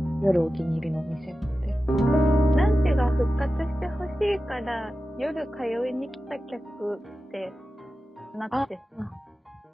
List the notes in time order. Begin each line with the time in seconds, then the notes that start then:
Already playing: D#2 D#3 G3 A#3 C4 D4
1.42 B1
1.88 C3
1.94 G3
1.98 C2 A#3
2.07 D4
2.13 D#4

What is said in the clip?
夜お気に入りのお店。ランチが復活してほしいから、夜通いに来た客ってなって、